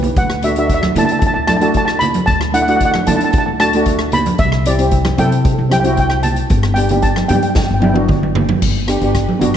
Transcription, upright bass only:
0.16 D2
0.95 D3
1.36 D2
2.28 D2
3.08 D3
3.48 D2
4.39 C2
5.18 C3
5.58 C2
6.50 G1
7.30 G2
7.71 G1
8.62 G1
9.02 G1
9.41 G1

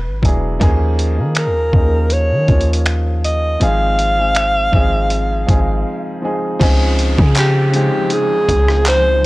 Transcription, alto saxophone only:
Already playing: B4
1.38 A#4
2.13 C#5
3.25 D#5
3.63 F5
7.38 G4
7.76 G4
8.13 G#4
8.88 C5

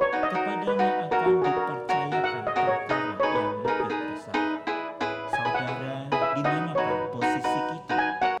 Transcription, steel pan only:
0.01 C#5
0.23 D#5
0.67 B4
1.11 A#4
1.26 F#4
1.42 G#4
1.57 A#4
2.24 F#5
2.47 D#5
2.67 C#5
2.91 D#5
3.20 C#5
3.35 B4
3.65 A#4
3.80 G#4
5.33 G#5
5.54 F#5
6.22 E5
6.45 D#5
6.75 C#5
6.90 B4
7.98 G#5
8.22 F#5

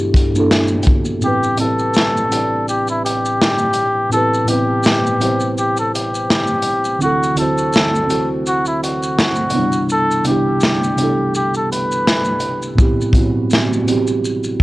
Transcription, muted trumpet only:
1.25 G4
1.61 A4
2.69 G4
2.90 E4
3.05 G4
4.13 A4
4.49 G4
5.58 G4
5.80 A4
5.95 G4
7.02 F#4
7.39 A4
8.48 F#4
8.68 E4
8.84 F#4
9.92 A4
10.28 G4
11.36 G4
11.57 A4
11.72 B4

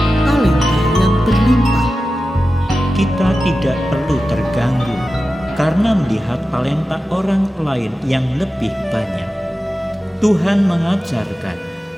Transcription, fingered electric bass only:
Already playing: A1
0.44 C2
0.60 A#1
0.96 A1
1.31 A#1
2.35 F1
2.70 F#1
3.23 A#1
4.09 C#2
4.44 A#1
5.14 C2
5.48 C#2
6.03 C#2
6.88 C2
7.24 C2
7.93 C2

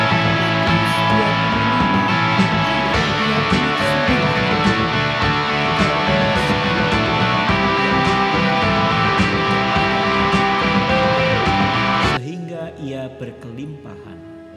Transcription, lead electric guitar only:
2.94 A4
3.81 C#5
4.09 B4
4.52 A4
4.67 A4
5.22 A4
6.08 C#5
6.36 B4
6.92 A4
7.49 G4
8.34 B4
8.63 A4
9.05 G4
9.19 G4
9.76 G4
10.61 B4
10.90 C5
12.04 A4

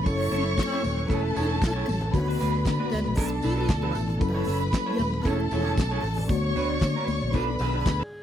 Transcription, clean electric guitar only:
0.05 muted clean electric guitar stroke
0.18 E4 A4 C#5
0.31 E4 A4 C#5
0.45 muted clean electric guitar stroke
0.58 muted clean electric guitar stroke
0.71 E4 A4 C#5
0.83 muted clean electric guitar stroke
0.97 muted clean electric guitar stroke
1.09 E4 G#4 C#5
1.23 muted clean electric guitar stroke
1.35 E4 G#4 C#5
1.49 E4 G#4 C#5
1.62 muted clean electric guitar stroke
1.76 E4 G#4 C#5
1.88 muted clean electric guitar stroke
2.03 muted clean electric guitar stroke
2.15 muted clean electric guitar stroke
2.28 D4 F#4 B4
2.40 D4 F#4 B4
2.54 muted clean electric guitar stroke
2.66 muted clean electric guitar stroke
2.79 D4 F#4 B4
2.91 muted clean electric guitar stroke
3.04 muted clean electric guitar stroke
3.17 D4 A4 B4
3.30 muted clean electric guitar stroke
3.43 D4 A4 B4
3.57 D4 A4 B4
3.82 D4 A4 B4
3.95 muted clean electric guitar stroke
4.08 muted clean electric guitar stroke
4.20 muted clean electric guitar stroke
4.34 E4 A4 C#5
4.46 E4 A4 C#5
4.61 muted clean electric guitar stroke
4.73 muted clean electric guitar stroke
4.86 E4 A4 C#5
5.14 muted clean electric guitar stroke
5.25 E4 G#4 C#5
5.40 muted clean electric guitar stroke
5.52 E4 G#4 C#5
5.65 E4 G#4 C#5
5.91 E4 G#4 C#5
6.04 muted clean electric guitar stroke
6.17 muted clean electric guitar stroke
6.44 muted clean electric guitar stroke
6.56 D4 F#4 B4
6.70 muted clean electric guitar stroke
6.82 muted clean electric guitar stroke
6.96 D4 F#4 B4
7.09 muted clean electric guitar stroke
7.22 muted clean electric guitar stroke
7.35 D4 A4 B4
7.49 muted clean electric guitar stroke
7.60 D4 A4 B4
7.73 D4 A4 B4
7.85 muted clean electric guitar stroke
7.99 A4 B4

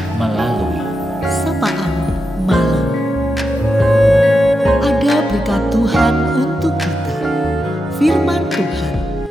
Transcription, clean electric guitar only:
Already playing: D#3 F#3 C#4
0.80 F#3
1.23 C#4
1.66 F#3 C#4 F4
2.51 A#3
2.94 C#4
4.23 C#4
4.66 G#4
5.08 C#4 G#4 C5
5.94 D#3
6.37 F#3
7.66 F#3
8.09 C#4
8.51 F#3 C#4 F4

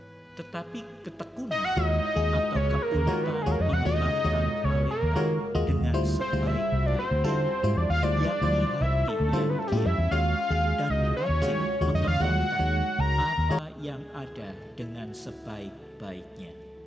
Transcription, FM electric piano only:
1.76 G#3 F4 F#4 C#5
2.15 G#3 F4 F#4 G#4
3.07 G#3 F4 F#4 C#5
3.46 G#3 F4 F#4 C#5
3.85 G#3 F4 F#4 C#5
4.24 G#3 F4 F#4 C#5
5.15 G#3 F4 F#4 C#5
5.55 G#3 F4 F#4 D#5
5.94 G3 E4 F4 C5
6.33 G3 E4 F4 C5
7.24 G3 E4 F4 A4
7.63 G3 E4 F4 C5
8.02 G3 E4 F4 C5
8.42 G3 E4 F4 C5
9.33 G3 E4 F4 C5
9.72 G3 E4 F4 G4
10.11 G#3 F4 F#4 C#5
10.50 G#3 F4 F#4 G#4
11.42 G#3 F4 F#4 C#5
11.81 G#3 F4 F#4 C#5
12.20 G#3 F4 F#4 C#5
12.59 G#3 D#4 F#4 C#5
13.50 G#3 F4 F#4 C#5

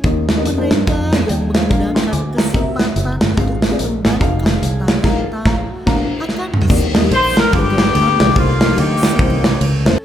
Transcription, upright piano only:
0.04 D#3 A#3 D#4 G4 D#5
0.36 A#3 D#4 G4 D#5
0.57 A#3 D#4 G4 C5
0.86 C4 F4 A4 D#5
1.28 D5 G5
1.54 C5 F5
1.69 A#2 D4 F4 A#4 F5
1.95 G5 C6
2.11 G#5 D6
2.37 F5 A#5
2.52 C3 C4 G4 A#4 D#5
2.59 E5
3.37 G#2 C4 F4 G#4 F5
3.71 C4 F4 G#4 D5
3.79 A#4 D#5
4.05 D#5 G#5
4.20 D#4 F#4 A4 F5
5.03 A#2 D#4 F4 A#4 F5
5.46 F5 A#5
5.86 A#2 D4 F4 A#4 F5 A#5
6.69 D#3 A#3 D#4 G4 D5
6.94 A#3 D#4 G4 D#5
7.52 G2 G#3 F4 G4 G#4
7.59 B4
8.19 G#3 F4 G4 D5
8.35 C3 A#3 D#4 G4 C5
8.60 A#3 D#4 G4 D#5
9.18 C3 E3 A#3 C#4 C5
9.85 A#3 C#4 E4 C5

